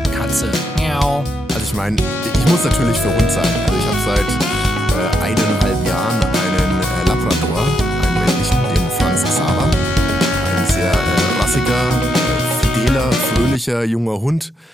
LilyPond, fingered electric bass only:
\new Staff \with { instrumentName = "Fingered electric bass" } { \clef bass \time 4/4 \key b \major \tempo 4 = 124 cis,8. cis,16 r8 e,8 r8 cis,8 cis,8 g,,8 | fis,,16 r8 fis,,16 r8 gis,,8 fis,,8 fis,,8 ais,,8 gis,,8 | gis,,8. b,,16 r16 gis,,16 gis,8. r16 fis,8 gis,16 r16 b,,16 c,16 | b,,16 r8 b,,16 r8 cis,8 b,,8 b,,8 dis,8 a,,8 |
gis,,8. gis,,16 r16 gis,,16 gis,8. r16 fis,8 gis,16 r16 b,16 g,,16 | fis,,8 fis,,8 r16 fis,,16 fis,8 fis,8 r16 e,16 fis,16 r16 b,,16 c,16 | b,,8 b,,8 r16 b,,16 b,8 b,8 r16 b,,16 r8 e,8 | }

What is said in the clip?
Katze. Miau. Also ich meine, ich muss natürlich für Hund sein. Also ich habe seit äh, eineinhalb Jahren einen äh, Labrador, einen männlichen, den Franz Xaver. Ein sehr äh, rassiger, äh, fideler, fröhlicher junger Hund,